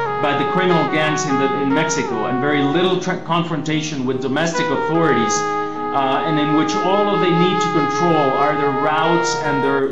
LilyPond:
<<
  \new Staff \with { instrumentName = "Trumpet" } { \time 3/4 \key fis \major \tempo 4 = 74 gis'8. gis'16 fis'8 gis'8 ais'8 fis'8~ | fis'8 r2 b'16 ais'16 | gis'4 gis'2~ | gis'2 ais'8 ais'8 | }
  \new Staff \with { instrumentName = "Harp" } { \time 3/4 \key fis \major r2. | r2. | r2. | r4. dis''8 eis''16 fis''16 gis''8 | }
  \new Staff \with { instrumentName = "Harp" } { \clef bass \time 3/4 \key fis \major fis,8 cis8 fis8 ais8 cis8 ais8 | dis8 ais8 dis8 ais8 dis8 ais8 | gis,8 dis8 b8 dis'8 dis8 dis'8 | cis8 ais8 cis8 ais8 cis8 gis8 | }
>>